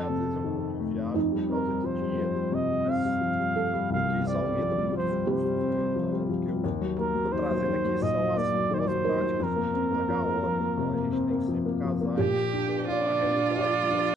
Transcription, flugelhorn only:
0.00 0.76 A4 medium
1.51 1.87 A#4 medium
1.85 2.56 C5 medium
2.54 2.91 D#5 medium
2.90 3.91 F5 medium
3.92 4.28 F5 medium
4.27 4.94 D5 medium
4.96 5.26 C5 medium
5.30 6.27 C5 medium
6.99 7.34 A#4 medium
7.32 8.04 C5 medium
8.02 8.39 D#5 medium
8.38 8.76 D5 medium
8.74 8.81 C5 medium
8.79 8.89 D5 medium
8.88 9.45 C5 medium
9.43 11.49 A#4 medium
12.89 13.53 D5 medium
13.60 14.14 D5 loud

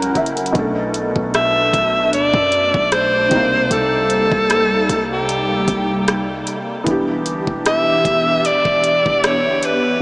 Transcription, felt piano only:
0.00 0.51 F#3 medium
0.00 0.52 C#4 medium
0.00 0.53 E4 medium
0.00 0.54 A#4 medium
0.00 0.13 F#5 medium
0.00 0.57 A#5 medium
0.17 0.53 E5 medium
0.53 3.26 B2 medium
0.53 3.27 A3 medium
0.57 3.28 D4 medium
0.57 3.29 A4 medium
3.29 6.42 C3 medium
3.29 6.43 C4 medium
3.33 6.45 A#3 medium
3.33 6.44 D#4 medium
6.84 9.97 E3 medium
6.84 9.98 B3 medium
6.88 9.99 D4 medium
6.88 10.00 G4 medium

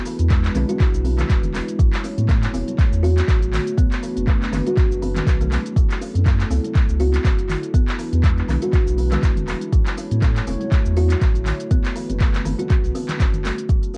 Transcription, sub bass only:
0.19 0.49 E2 medium
0.55 0.64 B1 medium
0.94 1.23 B1 medium
1.30 1.60 E1 loud
1.79 1.88 A1 medium
2.18 2.47 A2 medium
2.53 2.62 E1 medium
2.92 3.22 E2 loud
3.28 3.59 A1 loud
3.78 3.86 B1 loud
4.17 4.46 F#1 medium
4.52 4.61 F#1 medium
4.91 5.20 F#1 medium
5.27 5.57 B1 loud
5.76 5.85 F#1 loud
6.15 6.44 F#2 medium
6.50 6.59 C#2 medium
6.89 7.19 C#2 medium
7.25 7.55 F#1 loud
7.74 7.83 E1 loud
8.13 8.42 E2 medium
8.49 8.58 B1 medium
8.87 9.17 B1 medium
9.23 9.54 E1 loud
9.73 9.82 A1 loud
10.11 10.41 A2 medium
10.47 10.56 E1 medium
10.86 11.15 E2 medium
11.21 11.52 A1 loud
11.71 11.80 B1 loud
12.09 12.39 F#1 medium
12.46 12.54 F#1 medium
12.84 12.91 B1 medium
13.20 13.50 F#1 loud
13.69 13.78 F#1 medium

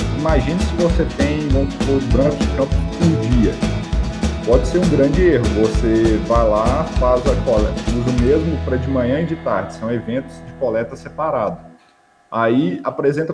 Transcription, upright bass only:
0.00 0.16 G#1 loud
0.19 muted upright bass stroke medium
0.29 0.45 B1 medium
0.61 0.76 D2 loud
0.79 muted upright bass stroke medium
0.90 1.06 B1 loud
1.20 1.36 D#2 medium
1.40 muted upright bass stroke medium
1.51 1.67 F#2 medium
1.70 muted upright bass stroke medium
1.81 1.97 G#1 loud
2.01 muted upright bass stroke medium
2.11 2.27 A1 loud
2.31 muted upright bass stroke medium
2.42 2.58 C#2 loud
2.61 muted upright bass stroke medium
2.72 2.88 E2 loud
2.91 muted upright bass stroke medium
3.02 3.18 F#2 medium
3.21 muted upright bass stroke medium
3.33 3.48 E1 loud
3.51 muted upright bass stroke medium
3.62 3.78 G#1 medium
3.82 muted upright bass stroke medium
3.93 4.09 B1 medium
4.23 4.39 D2 loud
4.54 4.69 E1 loud
4.72 muted upright bass stroke medium
4.84 5.00 G#1 loud
5.03 muted upright bass stroke medium
5.14 5.30 B1 loud
5.33 muted upright bass stroke medium
5.44 5.60 D2 medium
5.63 muted upright bass stroke medium
5.75 5.90 E1 medium
5.94 6.03 A1 loud
6.05 6.20 B1 loud
6.24 muted upright bass stroke medium
6.36 6.51 C#2 medium
6.55 6.63 E2 medium
6.66 6.81 E2 medium
6.85 muted upright bass stroke medium
6.97 7.11 E1 medium
7.15 muted upright bass stroke medium
7.27 7.42 G#1 medium
7.45 muted upright bass stroke medium
7.57 7.72 B1 medium
7.75 muted upright bass stroke medium
7.88 8.03 D2 medium
8.06 8.15 B1 medium
8.18 11.58 E1 medium

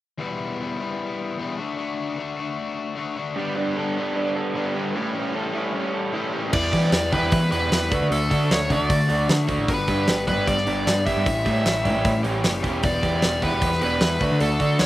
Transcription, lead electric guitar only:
6.53 7.14 D5 medium
7.12 7.49 B4 medium
7.52 8.07 B4 medium
8.12 8.52 A4 medium
8.52 8.72 C#5 medium
8.72 9.30 D5 medium
9.69 10.24 B4 medium
10.28 10.46 B4 medium
10.48 11.06 D5 medium
11.06 12.20 E5 medium
12.85 13.45 D5 medium
13.43 13.81 B4 medium
13.83 14.41 B4 medium
14.41 14.77 A4 medium
14.80 14.85 C#5 medium

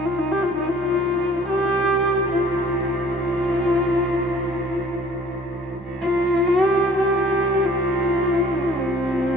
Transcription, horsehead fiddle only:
0.05 0.20 F4 medium
0.18 0.33 D#4 medium
0.31 0.44 G4 medium
0.43 0.54 F4 medium
0.56 0.70 D#4 medium
0.68 1.48 F4 medium
1.49 2.26 G4 medium
2.32 2.83 F4 medium
2.86 5.38 F4 medium
6.01 6.49 F4 medium
6.47 6.96 G4 loud
6.97 7.66 G4 medium
7.65 8.64 F4 medium
8.63 9.37 C4 medium

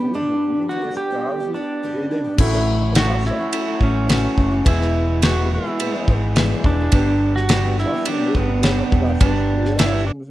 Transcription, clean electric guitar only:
2.38 2.81 A2 medium
2.38 2.95 E3 loud
2.38 2.53 A3 loud
2.38 2.52 C#4 medium
2.38 2.52 F#4 loud
2.53 2.95 A3 medium
2.53 2.96 C#4 medium
2.53 2.96 F#4 medium
2.95 3.38 A2 medium
2.95 3.24 E3 medium
2.95 3.11 A3 loud
2.95 3.10 C#4 medium
2.95 3.09 F#4 loud
3.10 3.24 A3 medium
3.10 3.24 C#4 medium
3.10 3.24 F#4 medium
3.25 muted clean electric guitar stroke soft
3.39 3.68 A3 medium
3.39 3.66 C#4 medium
3.39 3.65 F#4 medium
3.66 3.80 A3 medium
3.66 3.81 C#4 medium
3.66 3.81 F#4 medium
3.81 4.08 E3 medium
3.81 4.08 A3 medium
3.81 4.09 C#4 medium
3.81 4.09 F#4 medium
4.08 4.51 A2 medium
4.08 4.36 E3 medium
4.08 4.24 A3 loud
4.08 4.23 C#4 loud
4.08 4.22 F#4 loud
4.23 4.38 A3 medium
4.23 4.38 C#4 medium
4.23 4.39 F#4 medium
4.37 4.64 E3 medium
4.37 4.52 A3 medium
4.37 4.51 C#4 medium
4.37 4.49 F#4 medium
4.51 4.65 A3 medium
4.51 4.64 C#4 medium
4.51 4.64 F#4 medium
4.64 5.08 E2 medium
4.64 5.08 B2 loud
4.64 4.79 E3 loud
4.64 4.79 G#3 loud
4.64 4.79 B3 medium
4.64 4.77 G#4 loud
4.78 5.21 E3 medium
4.78 5.22 G#3 medium
4.78 5.23 B3 medium
4.78 5.22 G#4 medium
5.22 5.65 E2 medium
5.22 5.65 B2 medium
5.22 5.36 E3 medium
5.22 5.35 G#3 loud
5.22 5.35 B3 loud
5.22 5.34 G#4 loud
5.35 5.48 E3 medium
5.35 5.49 G#3 medium
5.35 5.50 B3 medium
5.35 5.49 G#4 medium
5.50 muted clean electric guitar stroke soft
5.64 5.93 E3 medium
5.64 5.93 G#3 medium
5.64 5.92 B3 medium
5.64 5.91 G#4 medium
5.92 6.05 E3 medium
5.92 6.06 G#3 medium
5.92 6.08 B3 medium
5.92 6.07 G#4 medium
6.06 6.35 E3 loud
6.06 6.36 G#3 medium
6.06 6.37 B3 medium
6.06 6.36 G#4 medium
6.35 6.78 E2 medium
6.35 6.78 B2 loud
6.35 6.51 E3 loud
6.35 6.51 G#3 medium
6.35 6.51 B3 loud
6.35 6.49 G#4 medium
6.50 6.64 E3 medium
6.50 6.65 G#3 medium
6.50 6.67 B3 medium
6.50 6.67 G#4 medium
6.65 6.81 E3 medium
6.65 6.80 G#3 medium
6.65 6.80 B3 medium
6.65 6.79 G#4 medium
6.80 6.93 E3 medium
6.80 6.92 G#3 medium
6.80 6.94 B3 medium
6.80 6.92 G#4 medium
6.93 7.50 G2 loud
6.93 7.36 D3 loud
6.93 7.10 G3 medium
6.93 7.09 B3 loud
6.93 7.08 D4 loud
6.93 7.07 G4 loud
7.07 7.51 G3 medium
7.07 7.51 B3 medium
7.07 7.52 D4 medium
7.07 7.52 G4 medium
7.51 8.63 G2 loud
7.51 7.93 D3 loud
7.51 7.66 G3 medium
7.51 7.65 B3 loud
7.51 7.64 D4 loud
7.51 7.64 G4 loud
7.64 7.77 G3 medium
7.64 7.78 B3 medium
7.64 7.78 D4 medium
7.64 7.78 G4 medium
7.78 muted clean electric guitar stroke soft
7.93 8.22 G3 medium
7.93 8.21 B3 medium
7.93 8.20 D4 medium
7.93 8.19 G4 medium
8.20 8.32 G3 medium
8.20 8.34 B3 medium
8.20 8.34 D4 medium
8.20 8.35 G4 medium
8.34 8.63 G3 medium
8.34 8.62 B3 medium
8.34 8.63 D4 medium
8.34 8.64 G4 medium
8.63 9.06 G2 loud
8.63 9.07 D3 loud
8.63 8.78 G3 loud
8.63 8.77 B3 loud
8.63 8.76 D4 medium
8.63 8.76 G4 loud
8.77 8.90 G3 medium
8.77 8.91 B3 medium
8.77 8.91 D4 medium
8.77 8.92 G4 medium
8.91 9.06 G3 medium
8.91 9.05 B3 medium
8.91 9.04 D4 medium
8.91 9.03 G4 medium
9.04 9.20 G3 medium
9.04 9.20 B3 medium
9.04 9.21 D4 medium
9.04 9.21 G4 medium
9.20 9.63 G2 loud
9.20 9.63 D3 medium
9.20 9.34 G3 loud
9.20 9.34 B3 medium
9.20 9.34 D4 loud
9.20 9.32 G4 loud
9.33 9.77 G3 medium
9.33 9.78 B3 medium
9.33 9.77 D4 medium
9.33 9.78 G4 medium
9.77 10.13 G2 medium
9.77 10.13 D3 medium
9.77 9.92 G3 loud
9.77 9.92 B3 medium
9.77 9.92 D4 loud
9.77 9.90 G4 loud
9.92 10.05 G3 medium
9.92 10.05 B3 medium
9.92 10.05 D4 medium
9.92 10.05 G4 medium
10.06 muted clean electric guitar stroke soft

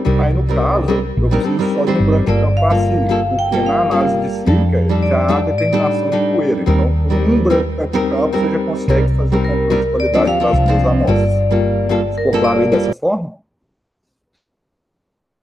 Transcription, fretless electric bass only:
0.06 1.10 C2 medium
1.17 1.37 A#1 medium
2.00 2.19 G1 medium
2.27 4.41 G1 medium
4.47 5.57 F2 medium
5.57 6.61 A2 medium
6.67 8.81 D#2 medium
8.88 9.98 C2 medium
9.98 10.52 D2 medium
10.53 11.02 C2 medium
11.08 12.93 G1 medium

